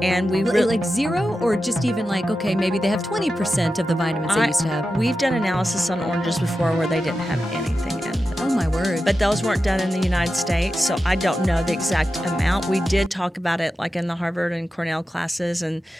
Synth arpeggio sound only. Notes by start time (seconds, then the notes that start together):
0.11 F3
0.34 E3
0.46 F4
0.58 G#3
0.70 F3
0.81 F3
1.05 E3
1.17 F4
1.29 G#3
1.41 F3
1.52 F3
1.76 E3
1.88 F4
2.00 G#3
2.11 F3
2.23 F3
2.47 E3
2.59 F4
2.70 G#3
2.82 F3
2.94 F3
3.18 E3
3.29 F4
3.41 G#3
3.53 F3
3.65 F3
3.89 E3
4.00 F4
4.12 G#3
4.24 F3
4.36 F3
4.59 E3
4.71 F4
4.83 G#3
4.95 F3
5.07 F3
5.30 E3
5.42 F4
5.54 G#3
5.66 F3
5.78 F3
6.01 E3
6.13 F4
6.25 G#3
6.37 F3
6.49 F3
6.72 E3
6.84 F4
6.96 F4
7.08 F3
7.19 F3
7.43 G#3
7.55 F4
7.67 F3
7.90 E3
8.02 F4
8.14 G#3
8.26 F3
8.37 F3
8.61 E3
8.73 F4
8.85 G#3
8.96 F3
9.08 F3
9.32 E3
9.44 F4
9.55 G#3
9.67 F3
9.79 F3
10.03 E3
10.14 F4
10.26 G#3
10.38 F3
10.50 F3
10.74 E3
10.85 F4
10.97 G#3
11.09 F3
11.21 F3
11.45 E3
11.56 F4
11.68 G#3
11.80 F3
11.92 F3
12.15 E3
12.27 F4
12.39 G#3
12.51 F3
12.63 F3
12.86 E3
12.98 F4